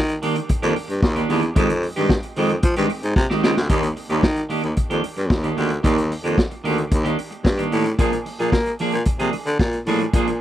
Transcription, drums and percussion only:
0.09 closed hi-hat soft
0.22 open hi-hat medium
0.36 closed hi-hat soft
0.49 kick medium
0.49 closed hi-hat medium
0.63 closed hi-hat soft
0.76 open hi-hat medium
0.90 closed hi-hat soft
1.02 kick loud
1.02 snare loud
1.16 closed hi-hat soft
1.30 open hi-hat medium
1.43 closed hi-hat medium
1.56 kick loud
1.56 closed hi-hat medium
1.70 closed hi-hat soft
1.83 open hi-hat medium
1.96 closed hi-hat soft
2.09 kick loud
2.09 snare loud
2.23 closed hi-hat soft
2.36 open hi-hat medium
2.49 closed hi-hat soft
2.63 kick loud
2.63 closed hi-hat medium
2.76 closed hi-hat soft
2.89 open hi-hat medium
3.03 closed hi-hat soft
3.16 kick loud
3.16 snare medium
3.30 snare medium
3.43 snare loud
3.57 snare medium
3.69 kick loud
3.69 closed hi-hat medium
3.83 closed hi-hat soft
3.97 open hi-hat medium
4.10 closed hi-hat soft
4.23 kick medium
4.23 snare medium
4.36 closed hi-hat soft
4.50 open hi-hat medium
4.63 closed hi-hat soft
4.76 kick medium
4.76 closed hi-hat medium
4.90 closed hi-hat soft
5.04 open hi-hat medium
5.17 closed hi-hat soft
5.30 kick loud
5.30 snare loud
5.44 closed hi-hat soft
5.57 open hi-hat soft
5.71 closed hi-hat soft
5.84 kick loud
5.84 closed hi-hat medium
5.98 closed hi-hat soft
6.12 open hi-hat medium
6.25 closed hi-hat soft
6.38 kick medium
6.38 snare loud
6.51 closed hi-hat soft
6.65 open hi-hat medium
6.78 closed hi-hat soft
6.91 kick loud
6.91 closed hi-hat medium
7.05 closed hi-hat soft
7.19 open hi-hat medium
7.32 closed hi-hat soft
7.45 kick loud
7.45 snare loud
7.59 closed hi-hat soft
7.72 open hi-hat medium
7.86 closed hi-hat soft
7.99 kick loud
7.99 closed hi-hat medium
8.13 closed hi-hat soft
8.26 open hi-hat medium
8.40 closed hi-hat soft
8.52 kick medium
8.52 snare medium
8.66 closed hi-hat soft
8.79 open hi-hat medium
8.92 closed hi-hat soft
9.05 kick medium
9.05 closed hi-hat medium
9.19 closed hi-hat soft
9.33 open hi-hat medium
9.46 closed hi-hat soft
9.59 kick loud
9.59 snare loud
9.73 closed hi-hat soft
9.86 open hi-hat medium
10.00 closed hi-hat soft
10.13 kick loud
10.13 closed hi-hat medium
10.27 closed hi-hat soft

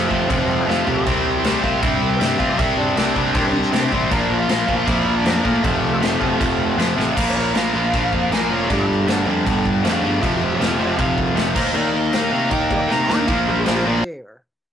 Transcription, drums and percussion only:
0.11 kick medium
0.30 kick loud
0.30 crash medium
0.70 snare medium
0.87 floor tom loud
1.07 kick loud
1.07 crash medium
1.44 snare loud
1.44 crash medium
1.64 kick medium
1.83 kick loud
1.83 crash medium
2.21 snare loud
2.21 crash medium
2.40 kick loud
2.59 kick loud
2.59 crash medium
2.97 snare loud
2.97 crash medium
3.16 kick medium
3.35 kick loud
3.35 crash medium
3.73 snare loud
3.73 crash medium
3.92 kick medium
4.11 kick loud
4.11 crash medium
4.49 snare loud
4.49 crash medium
4.69 kick medium
4.88 kick loud
4.88 crash medium
5.26 snare loud
5.26 crash medium
5.45 kick medium
5.64 kick loud
5.64 crash medium
6.03 snare loud
6.03 crash medium
6.22 kick medium
6.41 kick loud
6.41 crash medium
6.80 snare loud
6.80 crash medium
7.00 snare medium
7.17 kick loud
7.17 crash loud
7.17 crash medium
7.55 snare loud
7.55 crash medium
7.94 kick loud
7.94 crash medium
8.13 kick medium
8.32 snare loud
8.32 crash medium
8.70 kick loud
8.70 crash medium
9.08 snare loud
9.08 crash medium
9.47 kick loud
9.47 crash medium
9.65 kick medium
9.85 snare loud
9.85 crash medium
10.23 kick loud
10.23 crash medium
10.61 snare loud
10.61 crash medium
10.99 kick loud
10.99 crash medium
11.18 kick medium
11.37 snare loud
11.37 crash medium
11.56 kick loud
11.56 crash loud
11.74 crash medium
12.13 snare loud
12.13 crash medium
12.51 kick loud
12.51 crash medium
12.71 kick medium
12.91 snare medium
13.10 snare medium
13.28 kick loud
13.28 crash medium
13.66 snare loud
13.66 crash medium

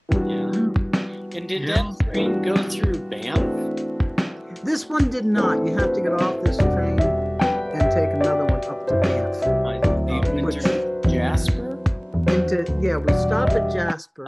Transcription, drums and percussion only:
0.12 kick loud
0.12 closed hi-hat medium
0.53 closed hi-hat medium
0.76 kick medium
0.93 snare loud
0.93 closed hi-hat medium
1.31 closed hi-hat medium
1.75 kick medium
1.75 closed hi-hat medium
2.00 kick medium
2.14 closed hi-hat medium
2.56 snare loud
2.56 closed hi-hat medium
2.83 kick medium
2.94 closed hi-hat soft
3.22 closed hi-hat soft
3.36 kick medium
3.36 closed hi-hat medium
3.77 closed hi-hat medium
4.00 kick medium
4.17 snare loud
4.17 closed hi-hat medium
4.56 closed hi-hat medium
5.00 kick medium
5.00 closed hi-hat medium
5.38 closed hi-hat medium
5.79 kick soft
5.79 closed hi-hat medium
6.18 snare medium
6.18 closed hi-hat medium
6.46 kick medium
6.46 closed hi-hat soft
6.60 kick loud
6.60 closed hi-hat medium
6.98 kick medium
6.98 closed hi-hat medium
7.41 snare loud
7.41 closed hi-hat medium
7.80 kick medium
7.80 closed hi-hat medium
8.24 closed hi-hat medium
8.49 kick medium
8.62 closed hi-hat medium
9.04 snare loud
9.04 closed hi-hat medium
9.42 closed hi-hat medium
9.84 kick loud
9.84 closed hi-hat medium
10.23 kick medium
10.23 closed hi-hat medium
10.66 snare loud
10.66 closed hi-hat medium
11.04 kick medium
11.04 closed hi-hat medium
11.34 kick medium
11.48 kick medium
11.48 closed hi-hat medium
11.86 kick medium
11.86 closed hi-hat medium
12.28 snare loud
12.28 closed hi-hat medium
12.66 closed hi-hat medium
13.08 kick loud
13.08 closed hi-hat medium
13.47 kick medium
13.47 closed hi-hat medium

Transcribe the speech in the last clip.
Yeah. And did yeah. that train go through Banff? This one did not. You have to get off this train and take another one up to Banff. I, uh, which, Jasper? Into yeah, we stop at Jasper.